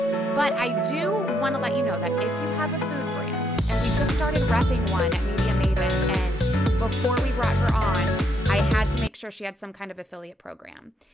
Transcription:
0.00 1.26 E3 medium
0.00 1.26 A3 medium
0.00 1.26 F#4 medium
0.00 0.22 C#5 loud
0.12 0.60 F#3 medium
0.12 0.60 E4 medium
0.12 0.61 A4 medium
0.25 0.52 C#5 loud
0.51 1.04 E5 loud
0.77 1.28 F#3 medium
0.77 1.26 E4 medium
0.77 1.28 A4 medium
1.02 1.55 D5 loud
1.28 3.56 G#2 medium
1.28 3.56 E3 medium
1.28 1.99 G#3 medium
1.28 3.56 B3 medium
1.28 2.00 E4 medium
1.28 3.56 G#4 medium
1.28 2.00 B4 medium
1.54 2.04 C#5 loud
2.05 2.52 B4 medium
2.17 2.65 G#3 medium
2.17 2.65 E4 medium
2.17 2.66 G#4 medium
2.81 3.39 G#3 medium
2.81 3.39 E4 medium
2.81 3.39 B4 medium
2.81 3.05 B5 medium
3.07 3.31 G#5 medium
3.33 3.57 F#5 medium
3.58 4.10 A1 loud
3.58 5.36 C#3 medium
3.58 5.36 A3 medium
3.58 5.36 F#4 medium
3.58 kick loud
3.58 closed hi-hat medium
3.58 crash loud
3.58 impact medium
3.58 shaker medium
3.71 4.29 F#3 medium
3.71 4.29 C#4 medium
3.71 4.29 E4 medium
3.71 4.29 A4 loud
3.71 3.82 E5 medium
3.71 shaker medium
3.84 open hi-hat medium
3.84 shaker medium
3.97 4.07 C#5 medium
3.97 shaker medium
4.09 4.31 A4 medium
4.09 kick loud
4.09 snare medium
4.09 clap loud
4.09 closed hi-hat medium
4.09 shaker medium
4.22 shaker medium
4.35 4.44 A1 medium
4.35 4.46 B4 medium
4.35 open hi-hat medium
4.35 shaker medium
4.48 5.08 E2 medium
4.48 4.96 F#3 medium
4.48 4.96 C#4 medium
4.48 4.96 E4 medium
4.48 4.96 A4 medium
4.48 shaker medium
4.61 4.72 A4 medium
4.61 kick loud
4.61 closed hi-hat medium
4.61 shaker medium
4.74 shaker medium
4.87 open hi-hat medium
4.87 shaker medium
5.00 5.10 B4 medium
5.00 shaker medium
5.12 5.36 F#3 medium
5.12 5.38 C#4 medium
5.12 5.38 E4 medium
5.12 5.38 F#4 medium
5.12 kick loud
5.12 snare medium
5.12 clap loud
5.12 closed hi-hat medium
5.12 shaker medium
5.26 shaker medium
5.38 6.06 B1 loud
5.38 7.41 D3 medium
5.38 5.69 F#3 loud
5.38 5.69 B3 medium
5.38 7.41 B3 medium
5.38 5.69 D4 medium
5.38 7.41 A4 medium
5.38 5.69 A4 loud
5.38 open hi-hat medium
5.38 shaker medium
5.51 shaker medium
5.64 kick loud
5.64 closed hi-hat medium
5.64 shaker medium
5.76 6.34 F#3 medium
5.76 6.34 B3 medium
5.76 6.34 D4 medium
5.76 6.34 F#4 loud
5.76 5.87 C#5 medium
5.76 shaker medium
5.90 open hi-hat medium
5.90 shaker medium
6.02 6.13 B4 medium
6.02 shaker medium
6.15 6.36 A4 medium
6.15 kick loud
6.15 snare loud
6.15 clap loud
6.15 closed hi-hat medium
6.15 shaker medium
6.28 shaker medium
6.40 6.49 B1 loud
6.40 6.51 B4 medium
6.40 open hi-hat medium
6.40 shaker medium
6.53 7.13 F#2 loud
6.53 7.01 F#3 medium
6.53 7.01 B3 medium
6.53 7.01 D4 medium
6.53 7.01 A4 medium
6.53 shaker medium
6.66 6.77 A4 medium
6.66 kick loud
6.66 closed hi-hat medium
6.66 shaker medium
6.79 shaker medium
6.92 open hi-hat medium
6.92 shaker medium
7.04 7.15 B4 medium
7.04 shaker medium
7.17 7.41 F#3 medium
7.17 7.43 B3 medium
7.17 7.43 D4 medium
7.17 7.42 A4 medium
7.17 7.28 D5 medium
7.17 kick loud
7.17 snare medium
7.17 clap loud
7.17 closed hi-hat medium
7.17 shaker medium
7.31 shaker medium
7.43 8.11 F#1 loud
7.43 9.07 E3 medium
7.43 7.74 F#3 medium
7.43 9.07 A3 medium
7.43 7.74 C#4 medium
7.43 7.74 E4 medium
7.43 9.07 F#4 medium
7.43 7.74 A4 loud
7.43 7.53 C#5 medium
7.43 open hi-hat medium
7.43 shaker medium
7.56 shaker medium
7.69 kick loud
7.69 closed hi-hat medium
7.69 shaker medium
7.81 8.39 F#3 medium
7.81 8.39 C#4 medium
7.81 8.39 E4 medium
7.81 8.39 A4 loud
7.81 7.92 E5 medium
7.81 shaker medium
7.95 open hi-hat medium
7.95 shaker medium
8.07 8.18 C#5 medium
8.07 shaker medium
8.20 8.41 A4 medium
8.20 kick loud
8.20 snare medium
8.20 clap loud
8.20 closed hi-hat medium
8.20 shaker medium
8.33 shaker medium
8.45 8.54 F#1 loud
8.45 8.56 B4 medium
8.45 open hi-hat medium
8.45 shaker medium
8.58 9.07 C#2 medium
8.58 9.06 F#3 medium
8.58 9.06 C#4 medium
8.58 9.06 E4 medium
8.58 9.06 A4 medium
8.58 shaker medium
8.71 8.82 A4 medium
8.71 kick loud
8.71 closed hi-hat medium
8.71 shaker medium
8.84 shaker medium
8.97 open hi-hat medium
8.97 shaker medium

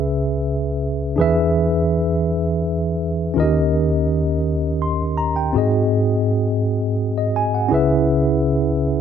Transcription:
0.00 1.16 C#2 medium
0.00 1.16 C#3 medium
0.00 1.14 C#4 medium
0.00 1.15 G#4 medium
0.00 1.16 B4 medium
0.00 1.20 E5 medium
1.16 3.32 E2 medium
1.16 3.32 E3 medium
1.16 3.31 D4 medium
1.16 3.32 G#4 medium
1.16 3.33 B4 medium
1.21 3.34 E5 medium
3.34 5.50 D#2 medium
3.34 5.50 D#3 medium
3.34 5.48 C#4 medium
3.34 3.43 F4 medium
3.38 5.50 A#4 medium
3.38 5.51 D#5 medium
3.42 5.53 G4 medium
4.82 5.16 C6 medium
5.18 5.35 A#5 medium
5.36 5.70 G5 medium
5.53 7.68 G#2 medium
5.53 7.66 C4 medium
5.53 7.67 F#4 medium
5.53 7.68 G#4 medium
5.58 6.62 D#5 medium
7.18 7.34 D#5 medium
7.36 7.53 G#5 medium
7.54 7.88 F#5 medium
7.69 9.01 C#2 medium
7.69 9.01 C#3 medium
7.69 9.01 C#4 medium
7.69 9.01 E4 medium
7.69 9.01 G#4 medium
7.73 9.01 B4 medium
7.73 9.01 E5 medium

